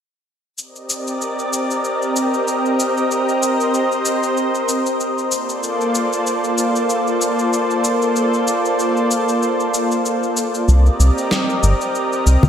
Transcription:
0.57 5.27 C4 medium
0.57 5.27 G4 medium
0.57 5.27 A#4 medium
0.57 3.07 D5 medium
0.57 5.27 D#5 medium
0.57 shaker soft
0.76 shaker soft
0.90 shaker medium
1.07 shaker soft
1.21 shaker soft
1.39 shaker soft
1.53 shaker medium
1.71 shaker soft
1.84 shaker soft
2.02 shaker soft
2.16 shaker medium
2.34 shaker soft
2.48 shaker soft
2.66 shaker soft
2.80 shaker medium
2.97 shaker soft
3.10 5.29 C5 medium
3.10 shaker soft
3.29 shaker soft
3.43 shaker medium
3.60 shaker soft
3.74 shaker soft
3.92 shaker soft
4.05 shaker medium
4.23 shaker soft
4.37 shaker soft
4.55 shaker soft
4.69 shaker medium
4.86 shaker soft
5.00 shaker soft
5.18 shaker soft
5.30 10.64 A#3 medium
5.30 10.63 F4 medium
5.30 10.63 A4 medium
5.30 10.64 C5 medium
5.30 10.63 D5 medium
5.30 shaker medium
5.49 shaker soft
5.63 shaker soft
5.81 shaker soft
5.95 shaker medium
6.13 shaker soft
6.27 shaker soft
6.44 shaker soft
6.58 shaker medium
6.76 shaker soft
6.90 shaker soft
7.07 shaker soft
7.21 shaker medium
7.39 shaker soft
7.53 shaker soft
7.71 shaker soft
7.84 shaker medium
8.02 shaker soft
8.16 shaker soft
8.34 shaker soft
8.48 shaker medium
8.65 shaker soft
8.79 shaker soft
8.97 shaker soft
9.11 shaker medium
9.29 shaker soft
9.43 shaker soft
9.60 shaker soft
9.74 shaker medium
9.92 shaker soft
10.06 shaker soft
10.23 shaker soft
10.37 shaker medium
10.55 shaker soft
10.68 10.89 C2 medium
10.68 12.48 C4 medium
10.68 12.48 G4 medium
10.68 12.48 A#4 medium
10.68 12.48 D5 medium
10.68 12.48 D#5 medium
10.68 shaker soft
10.86 shaker soft
10.99 11.10 C2 medium
10.99 shaker medium
11.18 shaker soft
11.31 snare medium
11.31 shaker soft
11.50 shaker soft
11.62 11.73 G1 medium
11.62 shaker medium
11.81 shaker soft
11.95 shaker soft
12.13 shaker soft
12.26 12.37 C2 medium
12.26 shaker medium
12.43 high conga medium
12.43 shaker soft

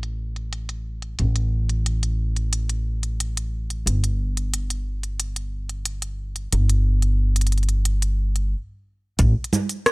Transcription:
0.00 1.16 A1 medium
0.00 closed hi-hat soft
0.36 closed hi-hat soft
0.53 closed hi-hat medium
0.69 closed hi-hat soft
1.02 closed hi-hat soft
1.19 3.83 A1 medium
1.19 closed hi-hat medium
1.36 closed hi-hat soft
1.69 closed hi-hat soft
1.86 closed hi-hat medium
2.03 closed hi-hat soft
2.36 closed hi-hat soft
2.53 closed hi-hat soft
2.69 closed hi-hat soft
3.03 closed hi-hat soft
3.20 closed hi-hat medium
3.37 closed hi-hat soft
3.70 closed hi-hat soft
3.86 6.49 G1 medium
3.86 closed hi-hat medium
4.04 closed hi-hat soft
4.37 closed hi-hat soft
4.54 closed hi-hat medium
4.70 closed hi-hat soft
5.03 closed hi-hat soft
5.20 closed hi-hat soft
5.36 closed hi-hat soft
5.69 closed hi-hat soft
5.85 closed hi-hat medium
6.02 closed hi-hat soft
6.36 closed hi-hat soft
6.53 8.53 G1 medium
6.53 closed hi-hat medium
6.70 closed hi-hat soft
7.02 closed hi-hat soft
7.36 closed hi-hat soft
7.41 closed hi-hat soft
7.47 closed hi-hat soft
7.52 closed hi-hat soft
7.58 closed hi-hat soft
7.63 closed hi-hat soft
7.69 closed hi-hat soft
7.85 closed hi-hat medium
8.02 closed hi-hat soft
8.36 closed hi-hat soft
9.19 9.31 A1 medium
9.19 kick loud
9.19 closed hi-hat medium
9.19 cabasa soft
9.44 closed hi-hat soft
9.53 low conga medium
9.53 cabasa medium
9.69 closed hi-hat soft
9.69 cabasa soft
9.86 cross-stick medium
9.86 closed hi-hat medium
9.86 cabasa soft

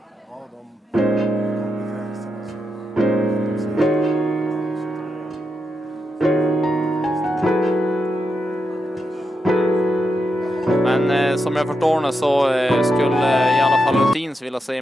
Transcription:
0.94 2.44 A#2 medium
0.94 2.44 G#3 medium
0.94 2.45 C#4 medium
0.94 2.45 D#4 medium
0.98 2.46 C5 medium
2.96 3.78 A#2 medium
2.96 3.78 G#3 medium
2.96 3.79 C#4 medium
2.96 3.76 D#4 medium
3.00 3.80 C5 medium
3.77 5.27 D#3 medium
3.77 5.28 D#4 medium
3.77 5.28 F4 medium
3.77 5.29 F#4 medium
3.77 5.29 G#4 medium
3.81 5.29 C#5 medium
6.21 7.33 D#3 medium
6.21 7.34 D#4 medium
6.21 7.34 F4 medium
6.21 7.35 F#4 medium
6.21 7.35 G#4 medium
6.25 7.35 C#5 medium
6.63 7.01 A#5 medium
7.04 7.23 G#5 medium
7.24 7.62 F#5 medium
7.42 8.92 F#3 medium
7.42 8.93 E4 medium
7.42 8.93 G#4 medium
7.42 8.94 A4 medium
7.46 8.94 B4 medium
9.45 10.58 F#3 medium
9.45 10.58 E4 medium
9.45 10.59 G#4 medium
9.45 10.59 A4 medium
9.49 10.60 B4 medium
10.67 12.17 B2 medium
10.67 12.17 F#3 medium
10.67 12.17 D4 medium
10.67 12.18 E4 medium
10.67 12.18 A4 medium
10.71 12.19 C#5 medium
12.69 13.82 B2 medium
12.69 13.82 F#3 medium
12.69 13.83 D4 medium
12.69 13.83 E4 medium
12.69 13.84 A4 medium
12.69 12.90 B5 medium
12.73 13.84 D5 medium
12.91 13.10 A5 medium
13.12 13.30 F#5 medium
13.12 13.89 A5 loud
13.32 13.89 E5 medium
13.91 14.13 A#2 medium
13.91 14.13 C3 medium
13.91 14.13 G#3 medium
13.91 14.13 D#4 medium
13.91 14.13 C#6 loud
13.95 14.13 C#5 medium

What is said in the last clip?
har de kompetenserna. Så kan de säga att de kan bo i Malå så tror jag att det finns den möjligheten att locka dem oss. Men eh, som jag förstår det så eh, skulle i alla fall Hultins vilja se